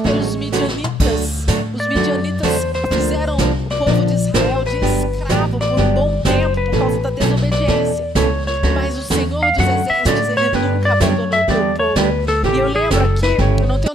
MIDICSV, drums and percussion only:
0, 0, Header, 1, 2, 480
1, 0, Start_track
1, 0, Key_signature, 2, "major"
1, 0, Tempo, 476190
1, 1009, Time_signature, 4, 2, 24, 8
1, 13994, End_track
2, 0, Start_track
2, 0, Title_t, "Drums"
2, 47, Note_on_c, 9, 36, 19
2, 48, Note_on_c, 9, 25, 52
2, 48, Note_on_c, 9, 38, 42
2, 148, Note_off_c, 9, 36, 0
2, 149, Note_off_c, 9, 38, 0
2, 528, Note_on_c, 9, 38, 46
2, 528, Note_on_c, 9, 44, 54
2, 629, Note_off_c, 9, 38, 0
2, 629, Note_off_c, 9, 44, 0
2, 688, Note_on_c, 9, 38, 58
2, 789, Note_off_c, 9, 38, 0
2, 846, Note_on_c, 9, 47, 72
2, 947, Note_off_c, 9, 47, 0
2, 1007, Note_off_c, 9, 25, 0
2, 1007, Note_on_c, 9, 25, 55
2, 1007, Note_on_c, 9, 36, 70
2, 1007, Note_on_c, 9, 38, 46
2, 1007, Note_on_c, 9, 49, 79
2, 1108, Note_off_c, 9, 36, 0
2, 1108, Note_off_c, 9, 38, 0
2, 1108, Note_off_c, 9, 49, 0
2, 1488, Note_on_c, 9, 38, 72
2, 1488, Note_on_c, 9, 44, 53
2, 1489, Note_on_c, 9, 36, 27
2, 1589, Note_off_c, 9, 36, 0
2, 1589, Note_off_c, 9, 38, 0
2, 1589, Note_off_c, 9, 44, 0
2, 1968, Note_off_c, 9, 25, 0
2, 1968, Note_on_c, 9, 25, 50
2, 1968, Note_on_c, 9, 36, 22
2, 1968, Note_on_c, 9, 38, 45
2, 2069, Note_off_c, 9, 36, 0
2, 2069, Note_off_c, 9, 38, 0
2, 2449, Note_on_c, 9, 36, 20
2, 2449, Note_on_c, 9, 38, 69
2, 2449, Note_on_c, 9, 44, 50
2, 2550, Note_off_c, 9, 36, 0
2, 2550, Note_off_c, 9, 38, 0
2, 2550, Note_off_c, 9, 44, 0
2, 2762, Note_on_c, 9, 38, 35
2, 2863, Note_off_c, 9, 38, 0
2, 2930, Note_on_c, 9, 36, 17
2, 2932, Note_off_c, 9, 25, 0
2, 2932, Note_on_c, 9, 25, 45
2, 2932, Note_on_c, 9, 38, 46
2, 3031, Note_off_c, 9, 36, 0
2, 3032, Note_off_c, 9, 38, 0
2, 3409, Note_on_c, 9, 38, 75
2, 3409, Note_on_c, 9, 44, 56
2, 3411, Note_on_c, 9, 36, 20
2, 3510, Note_off_c, 9, 38, 0
2, 3510, Note_off_c, 9, 44, 0
2, 3512, Note_off_c, 9, 36, 0
2, 3729, Note_on_c, 9, 38, 43
2, 3830, Note_off_c, 9, 38, 0
2, 3893, Note_on_c, 9, 36, 21
2, 3897, Note_off_c, 9, 25, 0
2, 3897, Note_on_c, 9, 25, 43
2, 3897, Note_on_c, 9, 38, 49
2, 3993, Note_off_c, 9, 36, 0
2, 3998, Note_off_c, 9, 38, 0
2, 4374, Note_on_c, 9, 36, 21
2, 4377, Note_on_c, 9, 38, 78
2, 4377, Note_on_c, 9, 44, 69
2, 4475, Note_off_c, 9, 36, 0
2, 4478, Note_off_c, 9, 38, 0
2, 4478, Note_off_c, 9, 44, 0
2, 4691, Note_on_c, 9, 38, 35
2, 4792, Note_off_c, 9, 38, 0
2, 4855, Note_on_c, 9, 36, 18
2, 4857, Note_off_c, 9, 25, 0
2, 4857, Note_on_c, 9, 25, 46
2, 4857, Note_on_c, 9, 38, 45
2, 4956, Note_off_c, 9, 36, 0
2, 4958, Note_off_c, 9, 38, 0
2, 5334, Note_on_c, 9, 38, 71
2, 5334, Note_on_c, 9, 44, 57
2, 5335, Note_on_c, 9, 36, 26
2, 5435, Note_off_c, 9, 38, 0
2, 5435, Note_off_c, 9, 44, 0
2, 5436, Note_off_c, 9, 36, 0
2, 5650, Note_on_c, 9, 38, 43
2, 5750, Note_off_c, 9, 38, 0
2, 5813, Note_off_c, 9, 25, 0
2, 5813, Note_on_c, 9, 25, 44
2, 5813, Note_on_c, 9, 38, 47
2, 5816, Note_on_c, 9, 36, 24
2, 5914, Note_off_c, 9, 38, 0
2, 5917, Note_off_c, 9, 36, 0
2, 6297, Note_on_c, 9, 36, 18
2, 6297, Note_on_c, 9, 38, 68
2, 6297, Note_on_c, 9, 44, 62
2, 6397, Note_off_c, 9, 36, 0
2, 6398, Note_off_c, 9, 38, 0
2, 6398, Note_off_c, 9, 44, 0
2, 6778, Note_on_c, 9, 36, 23
2, 6779, Note_off_c, 9, 25, 0
2, 6779, Note_on_c, 9, 25, 53
2, 6779, Note_on_c, 9, 38, 47
2, 6879, Note_off_c, 9, 36, 0
2, 6880, Note_off_c, 9, 38, 0
2, 7258, Note_on_c, 9, 36, 21
2, 7262, Note_on_c, 9, 38, 69
2, 7262, Note_on_c, 9, 44, 60
2, 7359, Note_off_c, 9, 36, 0
2, 7363, Note_off_c, 9, 38, 0
2, 7363, Note_off_c, 9, 44, 0
2, 7419, Note_on_c, 9, 38, 27
2, 7520, Note_off_c, 9, 38, 0
2, 7572, Note_on_c, 9, 38, 41
2, 7579, Note_off_c, 9, 38, 0
2, 7579, Note_on_c, 9, 38, 52
2, 7679, Note_off_c, 9, 38, 0
2, 7738, Note_on_c, 9, 36, 26
2, 7740, Note_off_c, 9, 25, 0
2, 7740, Note_on_c, 9, 25, 53
2, 7740, Note_on_c, 9, 38, 47
2, 7839, Note_off_c, 9, 36, 0
2, 7841, Note_off_c, 9, 38, 0
2, 8217, Note_on_c, 9, 36, 24
2, 8217, Note_on_c, 9, 38, 70
2, 8217, Note_on_c, 9, 44, 66
2, 8318, Note_off_c, 9, 36, 0
2, 8318, Note_off_c, 9, 38, 0
2, 8318, Note_off_c, 9, 44, 0
2, 8534, Note_on_c, 9, 38, 39
2, 8634, Note_off_c, 9, 38, 0
2, 8697, Note_on_c, 9, 36, 24
2, 8699, Note_off_c, 9, 25, 0
2, 8699, Note_on_c, 9, 25, 47
2, 8699, Note_on_c, 9, 38, 44
2, 8798, Note_off_c, 9, 36, 0
2, 8800, Note_off_c, 9, 38, 0
2, 9174, Note_on_c, 9, 38, 73
2, 9174, Note_on_c, 9, 44, 60
2, 9176, Note_on_c, 9, 36, 24
2, 9275, Note_off_c, 9, 38, 0
2, 9275, Note_off_c, 9, 44, 0
2, 9276, Note_off_c, 9, 36, 0
2, 9654, Note_off_c, 9, 25, 0
2, 9654, Note_on_c, 9, 25, 50
2, 9654, Note_on_c, 9, 36, 24
2, 9654, Note_on_c, 9, 38, 47
2, 9755, Note_off_c, 9, 36, 0
2, 9755, Note_off_c, 9, 38, 0
2, 10134, Note_on_c, 9, 36, 19
2, 10134, Note_on_c, 9, 38, 72
2, 10134, Note_on_c, 9, 44, 63
2, 10234, Note_off_c, 9, 36, 0
2, 10235, Note_off_c, 9, 38, 0
2, 10235, Note_off_c, 9, 44, 0
2, 10448, Note_on_c, 9, 38, 39
2, 10548, Note_off_c, 9, 38, 0
2, 10611, Note_off_c, 9, 25, 0
2, 10611, Note_on_c, 9, 25, 52
2, 10611, Note_on_c, 9, 38, 44
2, 10612, Note_on_c, 9, 36, 23
2, 10712, Note_off_c, 9, 38, 0
2, 10713, Note_off_c, 9, 36, 0
2, 11091, Note_on_c, 9, 38, 72
2, 11091, Note_on_c, 9, 44, 66
2, 11092, Note_on_c, 9, 36, 26
2, 11192, Note_off_c, 9, 38, 0
2, 11192, Note_off_c, 9, 44, 0
2, 11193, Note_off_c, 9, 36, 0
2, 11405, Note_on_c, 9, 38, 44
2, 11506, Note_off_c, 9, 38, 0
2, 11571, Note_on_c, 9, 36, 22
2, 11573, Note_off_c, 9, 25, 0
2, 11573, Note_on_c, 9, 25, 54
2, 11573, Note_on_c, 9, 38, 47
2, 11672, Note_off_c, 9, 36, 0
2, 11674, Note_off_c, 9, 38, 0
2, 12052, Note_on_c, 9, 36, 26
2, 12053, Note_on_c, 9, 38, 80
2, 12053, Note_on_c, 9, 44, 61
2, 12152, Note_off_c, 9, 36, 0
2, 12153, Note_off_c, 9, 38, 0
2, 12153, Note_off_c, 9, 44, 0
2, 12367, Note_on_c, 9, 38, 37
2, 12468, Note_off_c, 9, 38, 0
2, 12532, Note_on_c, 9, 36, 24
2, 12536, Note_off_c, 9, 25, 0
2, 12536, Note_on_c, 9, 25, 53
2, 12536, Note_on_c, 9, 38, 44
2, 12633, Note_off_c, 9, 36, 0
2, 12637, Note_off_c, 9, 38, 0
2, 13009, Note_on_c, 9, 38, 77
2, 13009, Note_on_c, 9, 44, 62
2, 13011, Note_on_c, 9, 36, 26
2, 13110, Note_off_c, 9, 38, 0
2, 13110, Note_off_c, 9, 44, 0
2, 13111, Note_off_c, 9, 36, 0
2, 13328, Note_on_c, 9, 38, 45
2, 13429, Note_off_c, 9, 38, 0
2, 13491, Note_off_c, 9, 25, 0
2, 13491, Note_on_c, 9, 25, 58
2, 13491, Note_on_c, 9, 36, 27
2, 13491, Note_on_c, 9, 38, 47
2, 13591, Note_off_c, 9, 36, 0
2, 13592, Note_off_c, 9, 38, 0
2, 13994, Note_off_c, 9, 25, 0
2, 13994, End_track
0, 0, End_of_file